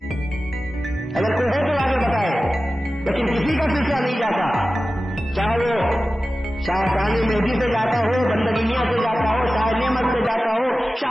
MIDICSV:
0, 0, Header, 1, 4, 480
1, 0, Start_track
1, 0, Tempo, 422535
1, 119, Time_signature, 4, 2, 24, 8
1, 11669, End_track
2, 0, Start_track
2, 0, Title_t, "Synth bell"
2, 0, Program_c, 0, 98
2, 120, Note_on_c, 0, 98, 93
2, 315, Note_off_c, 0, 98, 0
2, 358, Note_on_c, 0, 97, 82
2, 553, Note_off_c, 0, 97, 0
2, 598, Note_on_c, 0, 95, 84
2, 937, Note_off_c, 0, 95, 0
2, 959, Note_on_c, 0, 93, 84
2, 1297, Note_off_c, 0, 93, 0
2, 1319, Note_on_c, 0, 95, 84
2, 1514, Note_off_c, 0, 95, 0
2, 1558, Note_on_c, 0, 93, 90
2, 2010, Note_off_c, 0, 93, 0
2, 2038, Note_on_c, 0, 100, 104
2, 2233, Note_off_c, 0, 100, 0
2, 2280, Note_on_c, 0, 98, 82
2, 2474, Note_off_c, 0, 98, 0
2, 2519, Note_on_c, 0, 97, 91
2, 2857, Note_off_c, 0, 97, 0
2, 2880, Note_on_c, 0, 95, 93
2, 3218, Note_off_c, 0, 95, 0
2, 3240, Note_on_c, 0, 97, 71
2, 3435, Note_off_c, 0, 97, 0
2, 3481, Note_on_c, 0, 97, 76
2, 3675, Note_off_c, 0, 97, 0
2, 3720, Note_on_c, 0, 95, 86
2, 3915, Note_off_c, 0, 95, 0
2, 3960, Note_on_c, 0, 98, 93
2, 4155, Note_off_c, 0, 98, 0
2, 4201, Note_on_c, 0, 97, 81
2, 4395, Note_off_c, 0, 97, 0
2, 4442, Note_on_c, 0, 95, 74
2, 4779, Note_off_c, 0, 95, 0
2, 4799, Note_on_c, 0, 93, 90
2, 5138, Note_off_c, 0, 93, 0
2, 5158, Note_on_c, 0, 95, 87
2, 5354, Note_off_c, 0, 95, 0
2, 5399, Note_on_c, 0, 93, 91
2, 5851, Note_off_c, 0, 93, 0
2, 5879, Note_on_c, 0, 100, 112
2, 6074, Note_off_c, 0, 100, 0
2, 6121, Note_on_c, 0, 98, 86
2, 6315, Note_off_c, 0, 98, 0
2, 6359, Note_on_c, 0, 97, 82
2, 6698, Note_off_c, 0, 97, 0
2, 6719, Note_on_c, 0, 95, 85
2, 7058, Note_off_c, 0, 95, 0
2, 7079, Note_on_c, 0, 97, 77
2, 7274, Note_off_c, 0, 97, 0
2, 7320, Note_on_c, 0, 97, 81
2, 7515, Note_off_c, 0, 97, 0
2, 7560, Note_on_c, 0, 95, 90
2, 7755, Note_off_c, 0, 95, 0
2, 7799, Note_on_c, 0, 98, 90
2, 7994, Note_off_c, 0, 98, 0
2, 8039, Note_on_c, 0, 97, 83
2, 8234, Note_off_c, 0, 97, 0
2, 8279, Note_on_c, 0, 95, 83
2, 8618, Note_off_c, 0, 95, 0
2, 8639, Note_on_c, 0, 93, 89
2, 8978, Note_off_c, 0, 93, 0
2, 9000, Note_on_c, 0, 95, 86
2, 9194, Note_off_c, 0, 95, 0
2, 9240, Note_on_c, 0, 93, 91
2, 9691, Note_off_c, 0, 93, 0
2, 9720, Note_on_c, 0, 88, 104
2, 9915, Note_off_c, 0, 88, 0
2, 9961, Note_on_c, 0, 86, 77
2, 10155, Note_off_c, 0, 86, 0
2, 10199, Note_on_c, 0, 85, 89
2, 10538, Note_off_c, 0, 85, 0
2, 10559, Note_on_c, 0, 83, 89
2, 10898, Note_off_c, 0, 83, 0
2, 10920, Note_on_c, 0, 85, 71
2, 11115, Note_off_c, 0, 85, 0
2, 11160, Note_on_c, 0, 85, 75
2, 11355, Note_off_c, 0, 85, 0
2, 11400, Note_on_c, 0, 83, 84
2, 11595, Note_off_c, 0, 83, 0
2, 11669, End_track
3, 0, Start_track
3, 0, Title_t, "Synth keys"
3, 0, Program_c, 1, 88
3, 0, Control_c, 1, 64, 127
3, 0, Note_on_c, 1, 49, 94
3, 0, Note_on_c, 1, 52, 89
3, 0, Note_on_c, 1, 56, 92
3, 0, Note_on_c, 1, 61, 89
3, 117, Note_off_c, 1, 52, 0
3, 118, Note_off_c, 1, 56, 0
3, 119, Note_off_c, 1, 61, 0
3, 120, Note_on_c, 1, 50, 111
3, 132, Control_c, 1, 64, 0
3, 141, Note_off_c, 1, 49, 0
3, 331, Control_c, 1, 64, 127
3, 366, Note_on_c, 1, 54, 78
3, 598, Note_on_c, 1, 59, 85
3, 839, Note_on_c, 1, 62, 87
3, 1304, Note_off_c, 1, 62, 0
3, 1318, Note_on_c, 1, 62, 86
3, 1320, Note_off_c, 1, 50, 0
3, 1549, Note_off_c, 1, 59, 0
3, 1562, Note_on_c, 1, 59, 91
3, 1563, Note_off_c, 1, 54, 0
3, 1801, Note_on_c, 1, 54, 90
3, 2038, Note_off_c, 1, 62, 0
3, 2039, Note_on_c, 1, 49, 92
3, 2040, Note_off_c, 1, 54, 0
3, 2041, Note_off_c, 1, 59, 0
3, 2054, Control_c, 1, 64, 0
3, 2247, Control_c, 1, 64, 127
3, 2282, Note_on_c, 1, 52, 84
3, 2516, Note_on_c, 1, 56, 90
3, 2759, Note_on_c, 1, 61, 88
3, 3230, Note_off_c, 1, 61, 0
3, 3239, Note_off_c, 1, 49, 0
3, 3243, Note_on_c, 1, 61, 86
3, 3469, Note_off_c, 1, 56, 0
3, 3481, Note_off_c, 1, 52, 0
3, 3482, Note_on_c, 1, 56, 95
3, 3720, Note_on_c, 1, 52, 81
3, 3959, Note_on_c, 1, 50, 99
3, 3960, Note_off_c, 1, 52, 0
3, 3961, Note_off_c, 1, 56, 0
3, 3961, Note_off_c, 1, 61, 0
3, 3974, Control_c, 1, 64, 0
3, 4153, Control_c, 1, 64, 127
3, 4202, Note_on_c, 1, 54, 82
3, 4438, Note_on_c, 1, 57, 93
3, 4684, Note_on_c, 1, 62, 85
3, 5146, Note_off_c, 1, 62, 0
3, 5159, Note_off_c, 1, 50, 0
3, 5159, Note_on_c, 1, 62, 89
3, 5382, Note_off_c, 1, 57, 0
3, 5396, Note_on_c, 1, 57, 92
3, 5401, Note_off_c, 1, 54, 0
3, 5639, Note_on_c, 1, 54, 82
3, 5878, Note_off_c, 1, 57, 0
3, 5879, Note_off_c, 1, 54, 0
3, 5879, Note_off_c, 1, 62, 0
3, 5885, Note_on_c, 1, 49, 93
3, 5896, Control_c, 1, 64, 0
3, 6089, Control_c, 1, 64, 127
3, 6114, Note_on_c, 1, 52, 87
3, 6360, Note_on_c, 1, 56, 86
3, 6597, Note_on_c, 1, 61, 94
3, 7065, Note_off_c, 1, 61, 0
3, 7079, Note_on_c, 1, 61, 86
3, 7082, Note_off_c, 1, 49, 0
3, 7303, Note_off_c, 1, 56, 0
3, 7317, Note_off_c, 1, 52, 0
3, 7317, Note_on_c, 1, 56, 95
3, 7555, Note_on_c, 1, 52, 85
3, 7797, Note_off_c, 1, 52, 0
3, 7798, Note_off_c, 1, 56, 0
3, 7799, Note_off_c, 1, 61, 0
3, 7801, Note_on_c, 1, 50, 110
3, 7816, Control_c, 1, 64, 0
3, 8024, Control_c, 1, 64, 127
3, 8048, Note_on_c, 1, 54, 80
3, 8279, Note_on_c, 1, 59, 92
3, 8519, Note_on_c, 1, 62, 86
3, 8985, Note_off_c, 1, 62, 0
3, 8998, Note_on_c, 1, 62, 86
3, 9000, Note_off_c, 1, 50, 0
3, 9230, Note_off_c, 1, 59, 0
3, 9244, Note_off_c, 1, 54, 0
3, 9244, Note_on_c, 1, 59, 92
3, 9482, Note_on_c, 1, 54, 88
3, 9719, Note_off_c, 1, 62, 0
3, 9721, Note_off_c, 1, 54, 0
3, 9721, Note_on_c, 1, 49, 91
3, 9722, Note_off_c, 1, 59, 0
3, 9732, Control_c, 1, 64, 0
3, 9903, Control_c, 1, 64, 127
3, 9962, Note_on_c, 1, 52, 82
3, 10196, Note_on_c, 1, 56, 90
3, 10439, Note_on_c, 1, 61, 86
3, 10908, Note_off_c, 1, 61, 0
3, 10920, Note_off_c, 1, 49, 0
3, 10922, Note_on_c, 1, 61, 80
3, 11147, Note_off_c, 1, 56, 0
3, 11161, Note_off_c, 1, 52, 0
3, 11161, Note_on_c, 1, 56, 93
3, 11398, Note_on_c, 1, 52, 78
3, 11639, Note_off_c, 1, 52, 0
3, 11640, Note_off_c, 1, 56, 0
3, 11641, Note_off_c, 1, 61, 0
3, 11656, Control_c, 1, 64, 0
3, 11669, End_track
4, 0, Start_track
4, 0, Title_t, "808-style bass"
4, 0, Program_c, 2, 38
4, 119, Note_on_c, 2, 35, 105
4, 1080, Note_on_c, 2, 47, 102
4, 1097, Note_off_c, 2, 35, 0
4, 1308, Note_off_c, 2, 47, 0
4, 1320, Note_on_c, 2, 42, 105
4, 2011, Note_off_c, 2, 42, 0
4, 2040, Note_on_c, 2, 37, 106
4, 2401, Note_on_c, 2, 44, 103
4, 2418, Note_off_c, 2, 37, 0
4, 2514, Note_off_c, 2, 44, 0
4, 2761, Note_on_c, 2, 37, 112
4, 3362, Note_on_c, 2, 35, 97
4, 3379, Note_off_c, 2, 37, 0
4, 3931, Note_off_c, 2, 35, 0
4, 3960, Note_on_c, 2, 38, 111
4, 4439, Note_on_c, 2, 50, 101
4, 4456, Note_off_c, 2, 38, 0
4, 4667, Note_off_c, 2, 50, 0
4, 5159, Note_on_c, 2, 42, 106
4, 5850, Note_off_c, 2, 42, 0
4, 5879, Note_on_c, 2, 37, 105
4, 6239, Note_on_c, 2, 40, 106
4, 6256, Note_off_c, 2, 37, 0
4, 6353, Note_off_c, 2, 40, 0
4, 6599, Note_on_c, 2, 37, 108
4, 7559, Note_on_c, 2, 35, 98
4, 7576, Note_off_c, 2, 37, 0
4, 7680, Note_on_c, 2, 37, 104
4, 7697, Note_off_c, 2, 35, 0
4, 7794, Note_off_c, 2, 37, 0
4, 7800, Note_on_c, 2, 35, 109
4, 8760, Note_on_c, 2, 47, 102
4, 8777, Note_off_c, 2, 35, 0
4, 8988, Note_off_c, 2, 47, 0
4, 9000, Note_on_c, 2, 42, 101
4, 9691, Note_off_c, 2, 42, 0
4, 9720, Note_on_c, 2, 37, 107
4, 10080, Note_on_c, 2, 44, 101
4, 10097, Note_off_c, 2, 37, 0
4, 10194, Note_off_c, 2, 44, 0
4, 10439, Note_on_c, 2, 37, 104
4, 11039, Note_on_c, 2, 35, 96
4, 11056, Note_off_c, 2, 37, 0
4, 11609, Note_off_c, 2, 35, 0
4, 11669, End_track
0, 0, End_of_file